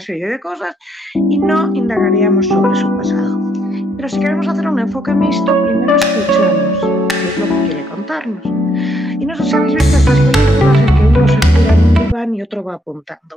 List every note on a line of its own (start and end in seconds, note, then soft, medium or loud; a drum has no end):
1.15 1.37 G3 medium
1.15 1.37 B3 medium
1.15 1.37 C#4 medium
1.15 1.37 E4 loud
1.42 1.85 G3 medium
1.42 1.85 B3 medium
1.42 1.85 C#4 medium
1.42 1.86 E4 medium
1.42 1.92 G4 medium
1.96 2.39 G3 medium
1.96 2.39 B3 medium
1.96 2.40 C#4 medium
1.96 2.40 E4 medium
1.96 2.52 F#4 medium
2.50 2.93 G3 medium
2.50 2.94 B3 medium
2.50 2.94 C#4 medium
2.50 2.94 E4 medium
2.50 2.63 G4 medium
2.64 3.02 B4 loud
3.04 3.91 G3 medium
3.04 3.91 B3 medium
3.04 3.91 D4 medium
3.04 3.91 E4 medium
4.12 4.88 G3 medium
4.12 4.88 B3 medium
4.12 4.88 D4 medium
4.12 4.88 G4 loud
5.07 5.20 G3 medium
5.07 5.21 B3 medium
5.07 5.21 D4 medium
5.07 5.20 E4 loud
5.20 5.64 F#3 medium
5.20 5.64 A3 medium
5.20 5.64 C#4 medium
5.20 5.64 E4 loud
5.48 5.85 C#5 loud
5.74 6.18 F#3 medium
5.74 6.18 A3 medium
5.74 6.18 C#4 medium
5.74 6.18 E4 medium
5.88 6.30 D5 loud
6.02 finger snap loud
6.28 6.72 F#3 medium
6.28 6.72 A3 medium
6.28 6.72 C#4 medium
6.28 6.72 E4 medium
6.28 6.36 C#5 loud
6.36 6.43 D5 medium
6.43 6.84 C#5 loud
6.82 7.26 F#3 medium
6.82 7.26 A3 medium
6.82 7.26 C#4 medium
6.82 7.26 F#4 medium
6.82 7.33 A4 medium
7.10 finger snap loud
7.37 7.47 F#3 medium
7.37 7.48 A3 medium
7.37 7.48 C#4 medium
7.37 7.48 E4 medium
7.50 7.64 F#3 loud
7.50 7.64 A3 medium
7.50 7.64 C#4 medium
7.50 7.64 E4 loud
8.45 9.20 F#3 medium
8.45 9.21 A3 medium
8.45 9.21 B3 medium
8.45 9.21 D4 loud
9.39 9.72 F#3 loud
9.39 9.72 A3 medium
9.39 9.72 B3 medium
9.39 9.72 D4 loud
9.53 10.09 A4 loud
9.80 9.89 C#2 loud
9.80 10.34 G3 medium
9.80 10.34 B3 medium
9.80 9.89 C#4 medium
9.80 10.34 C#4 medium
9.80 10.34 E4 medium
9.80 crash medium
9.94 10.02 C#2 medium
9.94 muted clean electric guitar stroke soft
10.07 10.25 C#3 loud
10.07 10.16 B3 medium
10.07 10.35 B4 loud
10.34 10.52 G1 loud
10.34 10.59 A4 loud
10.34 finger snap loud
10.47 11.02 G3 medium
10.47 11.02 B3 medium
10.47 10.57 C#4 medium
10.47 11.02 C#4 medium
10.47 11.02 E4 medium
10.61 10.79 C#3 medium
10.61 11.11 G4 loud
10.61 muted clean electric guitar stroke soft
10.75 10.84 E4 medium
10.88 10.97 C#2 medium
10.88 10.97 F#4 medium
11.02 11.11 C#2 medium
11.15 11.33 C#3 medium
11.15 11.37 G3 medium
11.15 11.37 B3 medium
11.15 11.37 C#4 medium
11.15 11.37 F#4 medium
11.15 11.28 B4 loud
11.15 muted clean electric guitar stroke soft
11.29 11.38 E4 medium
11.29 11.66 B4 medium
11.42 11.60 D#2 medium
11.42 11.68 G3 medium
11.42 11.68 B3 medium
11.42 11.69 C#4 medium
11.42 11.69 F#4 medium
11.42 finger snap loud
11.42 muted clean electric guitar stroke soft
11.56 11.65 C#4 medium
11.69 11.96 E2 medium
11.69 12.12 G3 medium
11.69 12.12 B3 medium
11.69 11.78 D4 medium
11.69 12.12 D4 medium
11.69 12.12 E4 medium
11.96 12.05 E4 medium